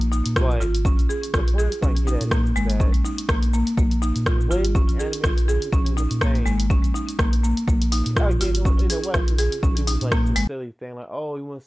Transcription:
Already playing: sub bass A#1
0.01 closed hi-hat, cabasa
0.12 marimba D#4, cabasa
0.26 sub bass A#2, closed hi-hat, cabasa
0.36 marimba F4, kick, cross-stick, cabasa
0.51 cabasa
0.61 sub bass G#1, marimba F4, cabasa
0.75 closed hi-hat, cabasa
0.85 marimba C#4, kick, cabasa
0.99 sub bass A#1, closed hi-hat, cabasa
1.09 marimba G#4, cabasa
1.23 closed hi-hat, cabasa
1.34 sub bass A#1, marimba F4, kick, cross-stick, cabasa
1.48 closed hi-hat, cabasa
1.58 marimba G#4, cabasa
1.72 closed hi-hat, cabasa
1.83 sub bass A#1, marimba C#4, kick, cabasa
1.97 closed hi-hat, cabasa
2.07 marimba D#4, cabasa
2.21 sub bass A#2, closed hi-hat, cabasa
2.31 marimba A#3, kick, cross-stick, cabasa
2.46 cabasa
2.56 sub bass G#1, marimba G#3, cabasa
2.70 closed hi-hat, cabasa
2.80 marimba C#4, kick, cabasa
2.94 sub bass A#1, closed hi-hat, cabasa
3.05 marimba D#4, cabasa
3.18 closed hi-hat, cabasa
3.29 sub bass A#1, marimba A#3, kick, cross-stick, cabasa
3.43 closed hi-hat, cabasa
3.53 marimba A#3, cabasa
3.67 closed hi-hat, cabasa
3.77 sub bass A#1, marimba A#3, kick, cabasa
3.91 closed hi-hat, cabasa
4.02 marimba D#4, cabasa
4.16 sub bass A#2, closed hi-hat, cabasa
4.26 marimba F4, kick, cross-stick, cabasa
4.41 cabasa
4.51 sub bass G#1, marimba F4, cabasa
4.65 closed hi-hat, cabasa
4.75 marimba C#4, kick, cabasa
4.89 sub bass A#1, closed hi-hat, cabasa
4.99 marimba G#4, cabasa
5.13 closed hi-hat, cabasa
5.24 sub bass A#1, marimba F4, kick, cross-stick, cabasa
5.38 closed hi-hat, cabasa
5.48 marimba G#4, cabasa
5.62 closed hi-hat, cabasa
5.72 sub bass A#1, marimba C#4, kick, cabasa
5.86 closed hi-hat, cabasa
5.97 marimba D#4, cabasa
6.11 sub bass A#2, closed hi-hat, cabasa
6.21 marimba A#3, kick, cross-stick, cabasa
6.35 closed hi-hat, cabasa
6.46 sub bass G#1, marimba G#3, cabasa
6.60 closed hi-hat, cabasa
6.70 marimba C#4, kick, cabasa
6.84 sub bass A#1, closed hi-hat, cabasa
6.94 marimba D#4, cabasa
7.09 closed hi-hat, cabasa
7.19 sub bass A#1, marimba A#3, kick, cross-stick, cabasa
7.33 closed hi-hat, cabasa
7.43 marimba A#3, cabasa
7.57 closed hi-hat, cabasa
7.68 sub bass A#1, marimba A#3, kick, cabasa
7.82 closed hi-hat, cabasa
7.92 marimba D#4, open hi-hat, cabasa
8.06 sub bass A#2, closed hi-hat, cabasa
8.16 marimba F4, kick, cross-stick, cabasa
8.31 cabasa
8.41 sub bass G#1, marimba F4, open hi-hat, cabasa
8.55 closed hi-hat, cabasa
8.65 marimba C#4, kick, cabasa
8.79 sub bass A#1, closed hi-hat, cabasa
8.90 marimba G#4, open hi-hat, cabasa
9.04 closed hi-hat, cabasa
9.14 sub bass A#1, marimba F4, kick, cross-stick, cabasa
9.28 closed hi-hat, cabasa
9.38 marimba G#4, open hi-hat, cabasa
9.52 closed hi-hat, cabasa
9.63 sub bass A#1, marimba C#4, kick, cabasa
9.77 closed hi-hat, cabasa
9.87 marimba D#4, open hi-hat, cabasa
10.01 sub bass A#2, closed hi-hat, cabasa
10.12 marimba A#3, kick, cross-stick, cabasa
10.26 cabasa
10.36 sub bass G#1, marimba G#3, open hi-hat, cabasa

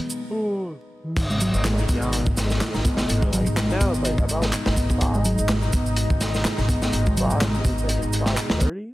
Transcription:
Already playing: analog synth pad B2 G#3, picked electric bass B3, grand piano B3 D#4 G#4 B4
0.10 shaker
1.17 upright bass G#1, analog synth pad B2 G#3 D#4, kick, closed hi-hat, crash, shaker
1.30 picked electric bass G#3, shaker
1.41 picked electric bass F#3, closed hi-hat, shaker
1.54 upright bass G#1, shaker
1.65 picked electric bass G#3, snare, clap, closed hi-hat, shaker
1.78 picked electric bass D#4, shaker
1.89 upright bass G#1, picked electric bass B3, kick, closed hi-hat, shaker
2.02 shaker
2.13 closed hi-hat, shaker
2.26 upright bass G#1, kick, shaker
2.37 snare, closed hi-hat, shaker
2.50 snare, shaker
2.61 snare, clap, closed hi-hat, shaker
2.74 upright bass G#1, picked electric bass D#4, snare, shaker
2.85 picked electric bass B3, kick, closed hi-hat, shaker
2.97 picked electric bass B3, snare, shaker
3.09 upright bass G#1, closed hi-hat, shaker
3.22 picked electric bass G#3, kick, shaker
3.33 picked electric bass F#3, closed hi-hat, shaker
3.46 upright bass G#1, shaker
3.57 picked electric bass G#3, snare, clap, closed hi-hat, shaker
3.70 picked electric bass D#4, shaker
3.81 upright bass G#1, picked electric bass B3, kick, closed hi-hat, shaker
3.94 shaker
4.05 closed hi-hat, shaker
4.18 upright bass G#1, kick, shaker
4.29 closed hi-hat, shaker
4.42 snare, shaker
4.52 clap, closed hi-hat, shaker
4.66 upright bass G#1, picked electric bass D#4, snare, shaker
4.76 picked electric bass B3, kick, closed hi-hat, shaker
4.90 picked electric bass B3, kick, shaker
5.01 upright bass G#1, kick, closed hi-hat, shaker
5.14 picked electric bass G#3, shaker
5.25 picked electric bass F#3, closed hi-hat, shaker
5.38 upright bass G#1, shaker
5.49 picked electric bass G#3, snare, clap, closed hi-hat, shaker
5.62 picked electric bass D#4, shaker
5.73 upright bass G#1, picked electric bass B3, kick, closed hi-hat, shaker
5.86 shaker
5.96 closed hi-hat, shaker
6.10 upright bass G#1, kick, shaker
6.21 snare, closed hi-hat, shaker
6.34 snare, shaker
6.45 snare, clap, closed hi-hat, shaker
6.57 upright bass G#1, picked electric bass D#4, snare, shaker
6.69 picked electric bass B3, kick, closed hi-hat, shaker
6.82 picked electric bass B3, snare, shaker
6.93 upright bass G#1, closed hi-hat, shaker
7.06 picked electric bass G#3, kick, shaker
7.17 picked electric bass F#3, closed hi-hat, shaker
7.30 upright bass G#1, shaker
7.41 picked electric bass G#3, snare, clap, closed hi-hat, shaker
7.54 picked electric bass D#4, shaker
7.65 upright bass G#1, picked electric bass B3, kick, closed hi-hat, shaker
7.78 shaker
7.89 closed hi-hat, shaker
8.02 upright bass G#1, shaker
8.13 closed hi-hat, shaker
8.26 snare, shaker
8.37 clap, closed hi-hat, shaker
8.50 upright bass D#2, picked electric bass D#4, snare, shaker
8.60 picked electric bass B3, kick, closed hi-hat, shaker

